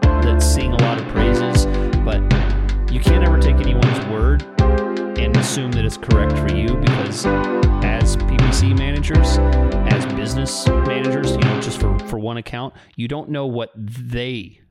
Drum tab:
HH |xxxxxx-xxxxxxxxx|xxxxxx-xxxxxxxxx|xxxxxxxxxxxxxxxx|xxxxxx-xxxxxxxxx|
SD |----o-------o---|----o-------o---|----o----o--o---|----o-------o---|
BD |o-------o-o-----|o-------o-------|o-------o-o-----|o-------o-------|